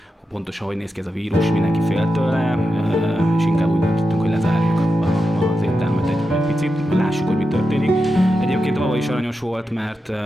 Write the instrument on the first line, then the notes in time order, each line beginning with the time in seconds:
nylon-string guitar
1.33 A2 E3 C#4 E4 A4
1.96 E3 E4
2.32 C#4
2.57 A2
2.93 A4
3.19 E3
3.55 C#4
3.82 A2
4.44 E3 E4
4.79 C#4
5.06 A2
5.42 A4
5.68 B2
6.02 C#3
6.30 D3
6.91 F#3 E4
7.27 A3
7.53 A2
7.88 F#4
8.15 F#3
8.52 A3
8.79 D3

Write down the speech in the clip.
pontosan hogy néz ki ez a vírus, mindenki fél tőle, és inkább úgy döntöttünk, hogy lezárjuk az éttermet egy, egy picit, hogy lássuk, hogy mi történik. Egyébként a baba is aranyos volt, mert